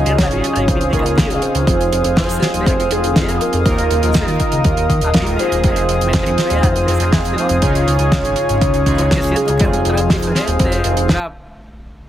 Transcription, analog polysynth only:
0.00 0.90 C#3 loud
0.00 0.90 C#4 medium
0.00 0.90 D#4 medium
0.00 0.90 F4 medium
0.00 0.90 G#4 loud
0.93 1.64 C#3 loud
0.93 1.64 C#4 medium
0.93 1.64 D#4 medium
0.93 1.64 F4 medium
0.93 1.64 G#4 loud
1.67 2.88 F3 medium
1.67 2.88 C4 medium
1.67 2.88 D#4 medium
1.67 2.88 F4 medium
1.67 2.88 G#4 loud
2.91 3.63 F3 medium
2.91 3.63 C4 medium
2.91 3.63 D#4 medium
2.91 3.63 F4 medium
2.91 3.63 G#4 medium
3.66 4.87 D#3 loud
3.66 4.87 A#3 medium
3.66 4.87 D#4 medium
3.66 4.87 F4 medium
3.66 4.87 A#4 loud
5.14 5.36 D#3 loud
5.14 5.36 A#3 medium
5.14 5.36 D#4 medium
5.14 5.36 F4 medium
5.14 5.36 A#4 loud
5.39 5.61 A#3 loud
5.39 5.61 D#4 medium
5.39 5.61 F4 medium
5.39 5.61 G#4 loud
5.64 6.85 F3 medium
5.64 6.85 C4 medium
5.64 6.85 D#4 medium
5.64 6.85 F4 medium
5.64 6.85 G#4 loud
6.88 7.59 F3 medium
6.88 7.59 C4 medium
6.88 7.59 D#4 medium
6.88 7.59 F4 medium
6.88 7.59 G#4 medium
7.62 8.83 C#3 loud
7.62 8.83 C#4 medium
7.62 8.83 D#4 medium
7.62 8.83 F4 medium
7.62 8.83 G#4 loud
8.86 9.58 C#3 loud
8.86 9.58 C#4 medium
8.86 9.58 D#4 medium
8.86 9.58 F4 medium
8.86 9.58 G#4 loud
9.61 10.82 F3 medium
9.61 10.82 C4 medium
9.61 10.82 D#4 medium
9.61 10.82 F4 medium
9.61 10.82 G#4 medium
10.85 11.20 F3 medium
10.85 11.20 C4 medium
10.85 11.20 D#4 medium
10.85 11.20 F4 medium
10.85 11.20 G#4 medium

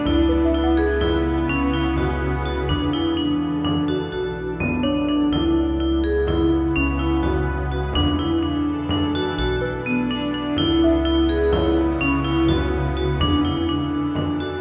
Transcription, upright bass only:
0.06 1.47 C#2 medium
1.50 2.67 C#2 medium
2.69 4.10 E2 medium
4.12 5.29 B1 medium
5.32 6.72 C#2 medium
6.76 7.93 C#2 medium
7.95 9.35 E2 medium
9.38 10.55 B1 medium
10.58 11.98 C#2 medium
12.01 13.18 C#2 medium
13.21 14.61 E2 medium

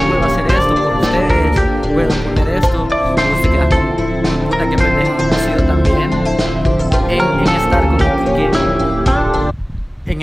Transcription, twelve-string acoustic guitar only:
0.00 0.48 F3 medium
0.00 1.06 A#3 medium
0.00 0.54 C#4 medium
0.00 0.22 G4 medium
0.22 0.49 G4 medium
0.49 2.63 F3 medium
0.49 1.02 A4 medium
0.76 1.29 D4 medium
1.03 2.36 A4 medium
1.29 1.83 D4 medium
1.56 2.09 A#3 medium
1.83 2.89 D4 medium
2.10 2.69 A#3 medium
2.37 2.64 A4 medium
2.63 4.78 F3 medium
2.63 3.17 A4 medium
2.90 3.44 E4 medium
3.17 4.51 A4 medium
3.44 3.98 E4 medium
3.71 4.24 C4 medium
3.98 5.05 E4 medium
4.25 5.84 C4 medium
4.51 4.79 A4 medium
4.78 6.93 F3 medium
4.78 5.32 A4 medium
5.05 5.19 D4 medium
5.19 5.58 E4 soft
5.32 6.65 A4 medium
5.59 6.11 E4 medium
5.86 6.38 C4 medium
6.12 6.26 D4 medium
6.26 6.98 E4 soft
6.39 6.98 C4 medium
6.66 6.80 G4 medium
6.80 6.93 A4 soft
6.93 9.05 F3 medium
6.93 7.46 G4 soft
7.20 7.71 C#4 medium
7.46 8.79 G4 medium
7.73 8.25 C#4 medium
7.99 8.52 A#3 medium
8.26 9.12 C#4 medium
8.53 9.52 A#3 medium
8.79 9.06 G4 medium
9.06 9.52 F3 medium
9.06 9.52 A4 medium
9.34 9.52 D4 medium

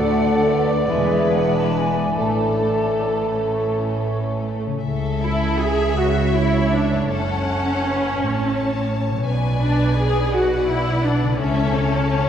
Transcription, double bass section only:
0.00 0.85 D2 medium
0.87 2.19 E1 medium
2.18 4.59 A1 soft
4.84 7.06 C#2 medium
7.10 8.18 F#1 medium
8.21 9.28 A1 medium
9.28 11.37 B1 medium
11.42 12.28 C#2 medium

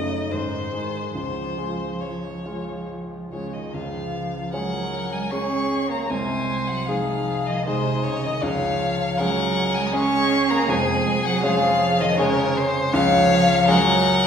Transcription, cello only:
0.00 0.33 C#3 medium
0.32 1.15 D#3 soft
1.16 3.29 F3 soft
3.34 3.56 C#3 soft
3.54 3.76 D#3 soft
3.74 4.56 F3 medium
4.54 5.13 F#3 medium
5.12 5.33 G#3 medium
5.31 5.92 C#4 medium
5.90 6.09 A#3 medium
6.10 6.71 G#3 medium
6.70 6.91 F#3 medium
6.89 7.49 F3 medium
7.48 7.69 D#3 medium
7.68 8.06 C3 medium
8.05 8.25 C#3 medium
8.24 8.44 D#3 medium
8.42 9.19 F3 medium
9.19 9.76 F#3 medium
9.75 9.94 G#3 medium
9.92 10.52 C#4 loud
10.51 10.71 A#3 medium
10.69 11.24 G#3 medium
11.24 11.46 F#3 medium
11.45 12.01 F3 medium
11.99 12.19 D#3 medium
12.17 12.56 C#3 medium
12.93 13.71 F3 loud
13.69 14.26 F#3 loud

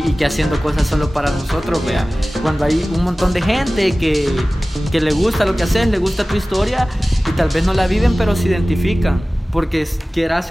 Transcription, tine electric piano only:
0.19 0.32 G#3 medium
0.19 0.32 D#4 medium
0.19 0.32 F4 medium
0.19 0.32 C5 medium
0.42 0.56 G#3 loud
0.42 0.56 D#4 medium
0.42 0.56 F4 medium
0.42 0.56 C5 loud
1.26 1.35 G#3 loud
1.26 1.35 D#4 medium
1.26 1.36 F4 medium
1.26 1.36 C5 loud
1.50 1.64 G#3 loud
1.50 1.65 D#4 medium
1.50 1.65 F4 medium
1.50 1.65 A#4 loud
1.74 1.83 G#3 medium
1.74 1.83 D#4 medium
1.74 1.83 F4 medium
1.74 1.83 C5 medium
2.11 2.24 G#3 medium
2.11 2.24 D4 medium
2.11 2.24 G4 medium
2.11 2.24 C5 medium
2.35 2.48 G#3 medium
2.35 2.48 D4 medium
2.35 2.48 G4 medium
2.35 2.49 C5 loud
3.18 3.27 G#3 loud
3.18 3.27 D4 medium
3.18 3.27 G4 medium
3.18 3.27 C5 loud
3.42 3.56 G#3 medium
3.42 3.56 D4 medium
3.42 3.57 G4 medium
3.42 3.57 A#4 loud
3.66 3.75 G#3 medium
3.66 3.75 D4 medium
3.66 3.75 G4 medium
3.66 3.76 C5 medium

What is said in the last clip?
y que haciendo cosas solo para nosotros. Cuando hay un montón de gente que, que le gusta lo que haces, le gusta tu historia y tal vez no la viven, pero se identifican. Porque quieras